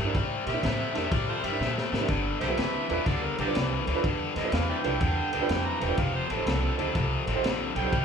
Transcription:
Already playing: overdriven electric guitar C3
0.00 overdriven electric guitar A3
0.04 upright piano D4 E4 G4 A#4
0.14 upright bass A2, overdriven electric guitar C3 G3, kick, snare, ride
0.44 upright bass A#2, overdriven electric guitar C3 G3, upright piano G4 A#4, harmonica E5, snare, ride
0.53 upright piano D4 E4 G4 A#4
0.63 upright bass A2, overdriven electric guitar C3 A3, kick, snare, ride
0.94 upright bass F2, overdriven electric guitar C3 A3, upright piano D4 E4 G4 A#4, snare, ride
1.11 upright bass A2, overdriven electric guitar C3 G3, harmonica D5, kick, snare, ride
1.29 harmonica F4 A4 C5
1.42 upright bass G2, overdriven electric guitar C3 G3, upright piano G4 A#4, harmonica E5, ride
1.52 upright piano D4 E4 G4 A#4
1.60 upright bass A#2, overdriven electric guitar C3 A3, snare
1.78 snare
1.92 upright bass A2, overdriven electric guitar C3 A3, upright piano G4 A#4, snare
2.00 upright piano D4 E4 G4 A#4
2.08 upright bass G1, overdriven electric guitar G2 D3, kick, snare, ride
2.40 upright bass B1, overdriven electric guitar G2 D3, harmonica G4 C5 E5, upright piano A4 B4, snare, ride
2.49 upright piano D4 F4 A4 B4
2.57 upright bass D2, overdriven electric guitar G2 E3, snare, ride
2.89 upright bass E2, overdriven electric guitar G2 E3, upright piano D4 F4 A4 B4, ride
3.06 upright bass D2, overdriven electric guitar G2 D3, harmonica D5, kick, snare, ride
3.24 harmonica A#4
3.37 upright bass B1, overdriven electric guitar G2 D3, harmonica G4 A#4 D5, upright piano A4 B4, ride
3.46 upright piano D4 F4 A4 B4
3.55 upright bass C2, overdriven electric guitar G2 E3, snare, ride
3.85 upright bass D2, overdriven electric guitar G2 E3, upright piano A4 B4, ride
3.94 upright piano D4 F4 A4 B4
4.04 upright bass E2, overdriven electric guitar G2 D3, kick, ride
4.34 upright bass F2, overdriven electric guitar G2 D3, upright piano A4 B4, harmonica D#5, snare, ride
4.43 upright piano D4 F4 A4 B4
4.52 upright bass E2, overdriven electric guitar G2 E3, harmonica F5, snare, ride
4.70 harmonica D5 E5 G5
4.83 upright bass C2, overdriven electric guitar G2 E3, upright piano D4 F4 A4 B4, ride
5.00 upright bass E2, overdriven electric guitar G2 D3, kick, snare, ride
5.32 upright bass D2, overdriven electric guitar G2 D3, upright piano A4 B4, ride
5.41 upright piano D4 F4 A4 B4
5.49 upright bass F2, overdriven electric guitar G2 E3, snare, ride
5.67 harmonica A#5
5.80 upright bass E1, overdriven electric guitar G2 E3, upright piano A4 B4, harmonica G5, ride
5.87 upright piano D4 F4 A4 B4
5.97 upright bass F1, overdriven electric guitar F2 C3, harmonica F5, kick, snare, ride
6.16 harmonica C5
6.28 upright bass A1, overdriven electric guitar F2 C3, upright piano A4 C5, ride
6.32 harmonica A4
6.37 upright piano D#4 G4 A4 C5
6.46 upright bass C2, overdriven electric guitar F2 D3, snare, ride
6.77 upright bass D2, overdriven electric guitar F2 D3, upright piano D#4 G4 A4 C5, ride
6.95 upright bass C2, overdriven electric guitar F2 C3, kick, ride
7.26 upright bass A1, overdriven electric guitar F2 C3, upright piano A4 C5, ride
7.34 upright piano D#4 G4 A4 C5
7.43 upright bass A#1, overdriven electric guitar F2 D3, snare, ride
7.75 upright bass B1, overdriven electric guitar F2 D3, upright piano A4 C5, harmonica G5, ride
7.84 upright piano D#4 G4 A4 C5
7.92 upright bass C2, overdriven electric guitar C3 G3, kick, ride

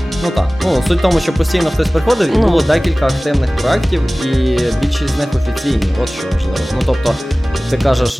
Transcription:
Already playing: analog synth bass C2, string machine G#3 G5 F6, soft synth lead G#4
0.00 grand piano F3 G#3 D#4 F4, muted clean electric guitar stroke, closed hi-hat
0.12 analog synth bass F1, open hi-hat, shaker
0.24 clean electric guitar G4 G#4 D#5 F5, closed hi-hat, shaker
0.36 grand piano F3 G#3 D#4 G5, soft synth lead C5, kick, closed hi-hat, shaker
0.50 closed hi-hat
0.60 analog synth bass F2, clean electric guitar G4 G#4 D#5 F5, soft synth lead D#5, open hi-hat, shaker
0.74 analog synth bass G#1, grand piano F3 G#3 D#4 G4, closed hi-hat, shaker
0.86 kick, snare, closed hi-hat, shaker
0.98 clean electric guitar G4 G#4 D#5 F5, closed hi-hat
1.11 analog synth bass D#1, grand piano F3 G#3 D#4 G5, open hi-hat, shaker
1.24 closed hi-hat, shaker
1.35 analog synth bass D#1, muted clean electric guitar stroke, kick, closed hi-hat, shaker
1.48 grand piano F3 G#3 D#4 G4, closed hi-hat
1.60 grand piano F3 G#3 D#4 G5, clean electric guitar G4 G#4 D#5 F5, open hi-hat, shaker
1.73 kick, closed hi-hat, shaker
1.85 kick, snare, closed hi-hat, shaker
1.97 grand piano D#3 A#3 C#4 G4, muted clean electric guitar stroke, closed hi-hat
2.09 string machine C#4 D#6, clean electric guitar G4 A#4 C#5 D#5, open hi-hat, shaker
2.23 closed hi-hat, shaker
2.35 analog synth bass D#1, grand piano D#3 A#3 C#4 G4, soft synth lead C#5, kick, closed hi-hat, shaker
2.48 closed hi-hat
2.58 analog synth bass D#2, clean electric guitar G4 A#4 C#5 D#5, open hi-hat, shaker
2.72 analog synth bass G1, grand piano D#3 A#3 C#4 G4, closed hi-hat, shaker
2.84 soft synth lead C5, muted clean electric guitar stroke, kick, snare, closed hi-hat, shaker
2.96 clean electric guitar G4 A#4 C#5 D#5, closed hi-hat
3.09 analog synth bass C#2, grand piano D#3 A#3 C#4 G4, open hi-hat, shaker
3.22 soft synth lead A#4, closed hi-hat, shaker
3.33 analog synth bass D#1, muted clean electric guitar stroke, kick, snare, closed hi-hat, shaker
3.46 grand piano D#3 A#3 C#4 G4, closed hi-hat
3.58 analog synth bass A#1, clean electric guitar G4 A#4 C#5 F5, open hi-hat, shaker
3.72 soft synth lead G#4, closed hi-hat, shaker
3.83 soft synth lead A#4, kick, snare, closed hi-hat, shaker
3.96 grand piano D#3 A#3 C#4 F4, muted clean electric guitar stroke, closed hi-hat
4.08 analog synth bass D#1, open hi-hat, shaker
4.20 clean electric guitar G4 A#4 C#5 D#5, closed hi-hat, shaker
4.33 grand piano D#3 A#3 C#4 G4, soft synth lead C#5, kick, closed hi-hat, shaker
4.46 closed hi-hat
4.57 analog synth bass D#2, clean electric guitar G4 A#4 C#5 D#5, soft synth lead D#5, open hi-hat, shaker
4.70 analog synth bass G1, grand piano D#3 A#3 C#4 G4, closed hi-hat, shaker
4.82 muted clean electric guitar stroke, kick, snare, closed hi-hat, shaker
4.95 clean electric guitar G4 A#4 C#5 D#5, closed hi-hat
5.07 analog synth bass C#2, grand piano D#3 A#3 C#4 G4, open hi-hat, shaker
5.21 closed hi-hat, shaker
5.31 muted clean electric guitar stroke, kick, closed hi-hat, shaker
5.45 grand piano D#3 A#3 C#4 G4, closed hi-hat
5.56 clean electric guitar G4 A#4 C#5 D#5, open hi-hat, shaker
5.70 analog synth bass G1, kick, closed hi-hat, shaker
5.82 kick, snare, closed hi-hat, shaker
5.94 grand piano D#3 A#3 C#4 F4, muted clean electric guitar stroke, closed hi-hat
6.07 open hi-hat, shaker
6.19 clean electric guitar G4 A#4 C#5 D#5, closed hi-hat, shaker
6.25 soft synth lead C#5
6.31 analog synth bass D#1, grand piano D#3 A#3 C#4 G4, soft synth lead C5, kick, closed hi-hat, shaker
6.44 closed hi-hat
6.55 analog synth bass D#2, clean electric guitar G4 A#4 C#5 D#5, open hi-hat, shaker
6.69 analog synth bass G1, grand piano D#3 A#3 C#4 G4, closed hi-hat, shaker
6.81 soft synth lead A#4, muted clean electric guitar stroke, kick, snare, closed hi-hat, shaker
6.93 clean electric guitar G4 A#4 C#5 D#5, closed hi-hat
7.06 analog synth bass C#2, grand piano D#3 A#3 C#4 G4, open hi-hat, shaker
7.19 soft synth lead G#4, closed hi-hat, shaker
7.30 analog synth bass D#1, soft synth lead A#4, muted clean electric guitar stroke, kick, snare, closed hi-hat, shaker
7.43 grand piano D#3 A#3 C#4 G4, closed hi-hat
7.55 analog synth bass A#1, clean electric guitar G4 A#4 C#5 D#5, open hi-hat, shaker
7.69 closed hi-hat, shaker
7.80 soft synth lead A#4, kick, snare, closed hi-hat, shaker
7.93 grand piano D#3 A#3 C#4 F4, muted clean electric guitar stroke, closed hi-hat
8.05 analog synth bass D#1, open hi-hat, shaker

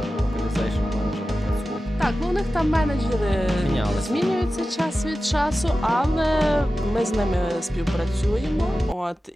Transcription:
Already playing: nylon-string guitar A#3, tonewheel organ A#3 D#4 G#4, synth drone B3
0.03 snare
0.19 detuned saw bass G#1, kick, ride
0.39 ride
0.55 nylon-string guitar G#3, snare, ride
0.76 kick
0.92 ride
1.13 snare
1.29 detuned saw bass G#1, nylon-string guitar G#3, ride
1.49 kick
1.64 tonewheel organ A#3 B3 D#4 G#4, ride
1.85 detuned saw bass G#1
2.02 detuned saw bass D#1, nylon-string guitar A#3, snare, ride
2.22 ride
2.39 ride
2.58 detuned saw bass G#1, snare
2.73 nylon-string guitar G#3, tonewheel organ A#3, kick, ride
2.78 tonewheel organ D#4 G#4
3.11 detuned saw bass G#1, ride
3.32 kick
3.48 nylon-string guitar G#3, snare, ride
3.69 snare
3.85 snare, open hi-hat
4.06 ride
4.22 nylon-string guitar A#3, snare, ride
4.42 kick
4.57 tonewheel organ A#3 B3 D#4 G#4, ride
4.79 snare, ride
4.95 nylon-string guitar G#3, kick
5.15 ride
5.31 kick, ride
5.50 detuned saw bass B1, snare
5.64 detuned saw bass E1, tonewheel organ G3 B3, nylon-string guitar G3, kick, ride
5.69 tonewheel organ E4 F#4
5.89 snare
6.04 detuned saw bass E1, kick, ride
6.25 ride
6.41 nylon-string guitar A3, snare, ride
6.61 kick
6.77 ride
6.98 snare
7.13 detuned saw bass E1, nylon-string guitar G3, ride
7.34 kick
7.49 tonewheel organ G3 B3 E4 F#4, ride
7.69 detuned saw bass E1
7.86 detuned saw bass B1, nylon-string guitar G3, snare, ride
8.07 ride
8.23 kick, ride
8.44 detuned saw bass E1, snare
8.56 tonewheel organ G3 B3, kick, ride
8.60 nylon-string guitar A3, tonewheel organ E4 F#4
8.80 kick, ride

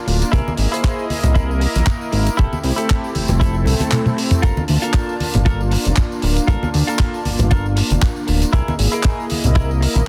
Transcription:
0.06 analog synth bass D1, analog synth pad A#3 D4 F4 A#4, muted clean electric guitar stroke, open hi-hat
0.22 closed hi-hat, tambourine
0.32 analog synth bass C2, analog synth pad A#3 E4 G#4 D#5, clean electric guitar E4 G#4 A#4, kick, closed hi-hat, tambourine
0.48 tambourine, high conga
0.57 analog synth bass G#1, open hi-hat
0.72 clean electric guitar E4 G#4 C5, closed hi-hat, tambourine
0.84 kick, clap, closed hi-hat, tambourine
0.99 tambourine
1.09 analog synth pad A#3 E4 A#4 D#5, open hi-hat, high conga
1.23 analog synth bass C2, closed hi-hat, tambourine, low conga
1.35 clean electric guitar E4 G#4 A#4, kick, closed hi-hat, tambourine
1.51 tambourine
1.60 muted clean electric guitar stroke, open hi-hat
1.74 analog synth bass A#1, muted clean electric guitar stroke, closed hi-hat, tambourine, high conga
1.86 kick, clap, closed hi-hat, tambourine
2.01 tambourine
2.12 analog synth bass G#1, analog synth pad A#3 D#4 E4 A#4, muted clean electric guitar stroke, open hi-hat
2.27 closed hi-hat, tambourine
2.37 analog synth bass F1, analog synth pad A3 C4 E4 G4, clean electric guitar E4 G4 A4, kick, closed hi-hat, tambourine
2.53 tambourine, high conga
2.64 analog synth bass C2, open hi-hat
2.76 clean electric guitar E4 G4 A4, closed hi-hat, tambourine
2.89 kick, clap, closed hi-hat, tambourine
3.04 tambourine
3.15 analog synth bass F1, analog synth pad A3 C4 E4 A4, open hi-hat, high conga
3.28 analog synth bass F1, closed hi-hat, tambourine, low conga
3.40 clean electric guitar E4 G4 A4, kick, closed hi-hat, tambourine
3.55 tambourine
3.65 analog synth bass C2, muted clean electric guitar stroke, open hi-hat, low conga
3.79 muted clean electric guitar stroke, closed hi-hat, tambourine, high conga
3.91 clap, closed hi-hat, high tom, tambourine
4.06 analog synth pad A3 C4 E4 G4, high tom, tambourine
4.17 muted clean electric guitar stroke, open hi-hat
4.31 closed hi-hat, mid tom, tambourine
4.42 analog synth bass G1, analog synth pad A#3 D4 F4 A5, clean electric guitar F4 A4 A#4, kick, closed hi-hat, tambourine
4.57 tambourine, high conga
4.68 analog synth bass D2, open hi-hat
4.82 clean electric guitar F4 A4 A#4, closed hi-hat, tambourine
4.94 kick, clap, tambourine
5.09 tambourine
5.20 analog synth pad A#3 D4 F4, open hi-hat, high conga
5.34 analog synth bass G1, closed hi-hat, tambourine, low conga
5.45 clean electric guitar F4 A4 A#4, kick, closed hi-hat, tambourine
5.60 tambourine
5.71 muted clean electric guitar stroke, open hi-hat
5.85 analog synth bass F1, muted clean electric guitar stroke, closed hi-hat, tambourine, high conga
5.96 kick, clap, closed hi-hat, tambourine
6.12 tambourine
6.22 analog synth bass D1, analog synth pad A#3 D4 F4 A#4, muted clean electric guitar stroke, open hi-hat
6.37 closed hi-hat, tambourine
6.47 analog synth bass G1, analog synth pad A#3 D4 F4 A5, clean electric guitar F4 A4 A#4, kick, closed hi-hat
6.63 tambourine, high conga
6.74 analog synth bass D2, open hi-hat
6.87 clean electric guitar F4 A4 A#4, closed hi-hat, tambourine
6.99 kick, clap, closed hi-hat, tambourine
7.14 tambourine
7.24 analog synth bass G1, analog synth pad A#3 D4 F4, open hi-hat, high conga
7.39 analog synth bass G1, closed hi-hat, tambourine, low conga
7.51 clean electric guitar F4 A4 A#4, kick, closed hi-hat, tambourine
7.65 tambourine
7.76 muted clean electric guitar stroke, open hi-hat
7.90 analog synth bass F1, muted clean electric guitar stroke, closed hi-hat, tambourine, high conga
8.02 kick, clap, closed hi-hat, tambourine
8.16 tambourine
8.27 analog synth bass D1, analog synth pad A#3 D4 F4 A#4, muted clean electric guitar stroke, open hi-hat
8.42 closed hi-hat, tambourine
8.52 analog synth bass C2, analog synth pad A#3 E4 G#4 D#5, clean electric guitar E4 G#4 A#4, kick, closed hi-hat
8.68 tambourine, high conga
8.79 analog synth bass G#1, open hi-hat
8.92 clean electric guitar E4 G#4 A#4, closed hi-hat, tambourine
9.03 kick, clap, closed hi-hat, tambourine
9.20 tambourine
9.29 analog synth pad A#3 E4 A#4 D#5, open hi-hat, high conga
9.44 analog synth bass C2, closed hi-hat, tambourine, low conga
9.55 clean electric guitar E4 G#4 A#4, kick, closed hi-hat, tambourine
9.71 tambourine
9.81 muted clean electric guitar stroke, open hi-hat
9.95 analog synth bass A#1, muted clean electric guitar stroke, closed hi-hat, tambourine, high conga

